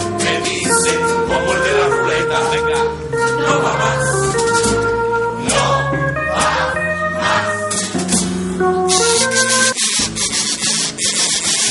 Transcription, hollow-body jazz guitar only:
X:1
M:4/4
L:1/8
Q:"Swing" 1/4=99
K:Ab
V:1 name="Hollow-body jazz guitar"
z2 [CF]3 z3 | z3 [E,DGc] z3 [A,DF] | z3 [E,DGc] z4 | z2 [_G,CF]3 z3 |]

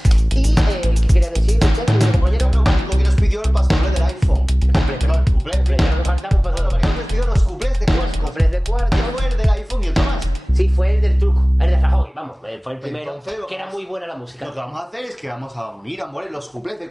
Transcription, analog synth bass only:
X:1
M:4/4
L:1/16
Q:1/4=115
K:Flyd
V:1 name="Analog synth bass" clef=bass
A,,,2 A,,, A,,, A,,, z A,,,2 A,,, z A,,,2 A,,, z A,,2 | C,,2 C,, C,, C,, z C,,2 C,, z C,,2 C,,2 C,, z | C,,2 C,, C,, C,, z C,,2 C,, z C,,2 C,,2 C,, z | F,,,2 F,,, F,,, F,,, z F,,,2 F,,, z F,,,2 F,,,2 F,,, z |
F,,,2 F,,, F,,, F,,, z F,,,2 F,,, z F,,,2 F,,,2 F,,, z | C,,12 z4 | z16 |]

